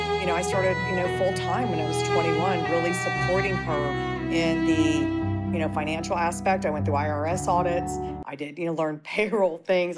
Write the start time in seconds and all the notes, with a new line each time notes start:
Already playing: E2 F#3 E4 G#4
0.00 B3
0.25 F#3
0.52 B2 B4
0.78 F#3
1.05 B2 F#4
1.32 F#3
1.59 B3 G#4
1.86 E4
2.12 B3
2.38 F#3
2.64 B2 G4
2.89 F#3
3.15 C2
3.41 G3
3.67 B3 F#4
3.94 E4
4.19 B3 E4
4.45 G3
4.71 G2
4.96 G3
5.21 G2
5.47 G3
5.73 B3
5.99 E4
6.25 B3
6.51 G3
6.77 G2
7.04 G3
7.30 D2
7.56 F#3
7.82 A3
8.08 D4